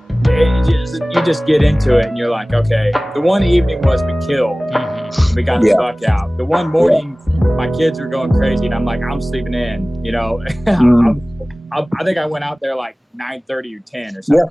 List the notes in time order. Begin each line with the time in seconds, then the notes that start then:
Already playing: G#3 D#4 F#4 B4 G#5
0.10 A#1
0.20 B2 B3
0.24 B1 D4 A4 B4, kick, closed hi-hat
0.28 C#5
0.68 kick, closed hi-hat
1.01 D5
1.14 C#5, snare, clap, closed hi-hat
1.60 G#1, kick
1.91 E5
2.03 closed hi-hat
2.50 A1
2.93 C#5 F#5, snare, clap, closed hi-hat
3.23 B4 E5
3.40 B1 A4 D5
3.66 G#4 C#5
3.81 E2 E3 B3, kick, closed hi-hat
3.85 F#4 G#4 D#5
3.89 D#5
4.29 closed hi-hat
4.60 D#5
4.73 D#5, snare, clap, closed hi-hat
5.18 E2, kick
5.49 B4
5.61 closed hi-hat
6.07 E2, kick, closed hi-hat
6.52 snare, clap, closed hi-hat
7.27 D#2
7.34 E3
7.38 B3 F#4, kick
7.42 E1 G#4 B4
7.49 D#5
8.23 E3
8.27 B3 F#4, kick
8.31 E1 B4
8.35 G#4 D#5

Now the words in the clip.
it it just you just get into it and you're like, okay. The one evening was we killed. hmm and we got Yeah. the buck out. The one morning, my kids were going crazy, and I'm like, I'm sleeping in. You know, Mm. I'm, I, I think I went out there like 9:30 or 10 or something.